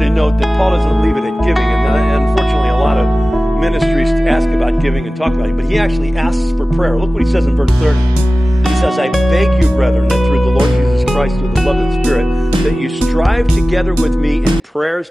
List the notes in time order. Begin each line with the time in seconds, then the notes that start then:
Already playing: A1 A3
0.42 E4 G#4
0.90 A3
1.39 A1 E4
1.56 F#4
1.87 A3
2.36 E4 F#4
2.84 A3
3.33 D#1 E4
3.81 E1 E3 E4
4.30 B3
4.78 E3
5.26 E1 B3
5.73 E3
6.23 B3
6.70 E3
7.19 A1 B3
7.68 B1 B2, kick, crash
8.16 F#3, closed hi-hat
8.65 D#4 F#4, snare, closed hi-hat
9.13 B1 F#3 C#5, closed hi-hat
9.61 D#4, kick, closed hi-hat
10.10 F#3 B4, closed hi-hat
10.59 B2, snare, closed hi-hat
11.07 D#1 F#3 G#4, closed hi-hat
11.55 E1 E3 F#4, kick, closed hi-hat
12.04 B3, closed hi-hat
12.53 E3, snare, closed hi-hat
13.01 E1 B3, closed hi-hat
13.25 kick
13.49 E3, kick, closed hi-hat
13.97 B3, closed hi-hat
14.45 E3, snare, closed hi-hat